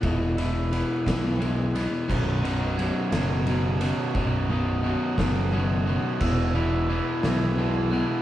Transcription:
<<
  \new Staff \with { instrumentName = "Glockenspiel" } { \time 6/8 \key b \major \tempo 4. = 58 fis'''8 e'''8 fis'''4 gis'''8 fis'''8 | fis'''4 gis'''8 gis'''4 fis'''8~ | fis'''8 dis'''8 fis'''4 gis'''8 fis'''8 | e'''4 gis'''8 gis'''4 fis'''8 | }
  \new Staff \with { instrumentName = "Clean electric guitar" } { \clef bass \time 6/8 \key b \major <e, e gis b>8 e'8 b8 e8 gis8 b8 | b,,8 dis'8 fis8 fis,8 b,8 fis8 | b,,8 dis'8 fis8 fis,8 b,8 fis8 | e,8 e'8 b8 e8 gis8 b8 | }
  \new Staff \with { instrumentName = "Overdriven electric guitar" } { \clef bass \time 6/8 \key b \major <e, b, e>8 <e, b, e>8 <e, b, e>8 <e, b, e>8 <e, b, e>8 <e, b, e>8 | <b,, fis, b,>8 <b,, fis, b,>8 <b,, fis, b,>8 <b,, fis, b,>8 <b,, fis, b,>8 <b,, fis, b,>8 | <b,, fis, b,>8 <b,, fis, b,>8 <b,, fis, b,>8 <b,, fis, b,>8 <b,, fis, b,>8 <b,, fis, b,>8 | <e, b, e>8 <e, b, e>8 <e, b, e>8 <e, b, e>8 <e, b, e>8 <e, b, e>8 | }
  \new Staff \with { instrumentName = "Overdriven electric guitar" } { \clef bass \time 6/8 \key b \major r2. | <b,, fis, b,>8 <b,, fis, b,>8 <b,, fis, b,>8 <b,, fis, b,>8 <b,, fis, b,>8 <b,, fis, b,>8 | <b,, fis, b,>8 <b,, fis, b,>8 <b,, fis, b,>8 <b,, fis, b,>8 <b,, fis, b,>8 <b,, fis, b,>8 | <e, b, e>8 <e, b, e>8 <e, b, e>8 <e, b, e>8 <e, b, e>8 <e, b, e>8 | }
  \new Staff \with { instrumentName = "Fingered electric bass" } { \clef bass \time 6/8 \key b \major e,,4. b,,4. | b,,,4. fis,,4. | b,,,4. fis,,4. | e,,4. b,,4. | }
  \new DrumStaff \with { instrumentName = "Drums" } \drummode { \time 6/8 <bd cymr>8 cymr8 cymr8 <bd cymr sn>8 cymr8 cymr8 | <cymc bd>8 cymr8 cymr8 <cymr sn>8 cymr8 cymr8 | bd4. <bd sn>4. | <cymc bd>4. sn4. | }
>>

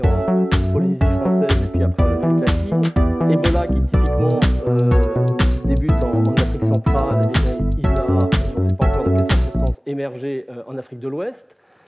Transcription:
<<
  \new Staff \with { instrumentName = "Synth keys" } { \time 4/4 \key fis \phrygian \tempo 4 = 123 <cis' fis' a' e''>4. r8 <cis' fis' a' e''>4. r8 | <b e' g' d''>4. r8 <b e' g' d''>4. r8 | <b fis' a' d''>4. r8 <b fis' a' cis''>4. r8 | <b e' a' e''>4. r8 <b e' a' e''>4. r8 |
<cis' fis' a' e''>4. r8 <cis' fis' a' e''>4. r8 | }
  \new Staff \with { instrumentName = "FM bass" } { \clef bass \time 4/4 \key fis \phrygian fis,8 fis8 fis,8 fis8 fis,8 fis8 fis,8 eis,8 | e,8 e8 e,8 e8 e,8 e8 cis,8 c,8 | b,,8 b,8 b,,8 b,8 b,,8 b,8 b,,8 ais,,8 | a,,8 a,8 a,,8 a,8 a,,8 a,8 gis,,8 g,,8 |
fis,,8 fis,8 fis,,8 fis,8 fis,,8 fis,8 b,,8 ais,,8 | }
  \new DrumStaff \with { instrumentName = "Drums" } \drummode { \time 4/4 bd4 <hc bd sn>4 bd4 <hc bd sn>4 | bd4 <hc bd sn>8. hc16 bd4 <hc bd sn>4 | bd16 hh8 hh16 <hc bd sn>16 hh8 hh16 bd16 hh8 hh16 <hc bd sn>16 hh8 hh16 | bd16 hh8 hh16 <hc bd sn>16 hh8 hh16 bd16 hh8 hh16 <hc bd sn>16 hh8 hh16 |
bd16 hh8 hh16 <hc bd sn>16 hh8 hh16 bd16 hh8 hh16 <hc bd sn>16 hh8 hh16 | }
>>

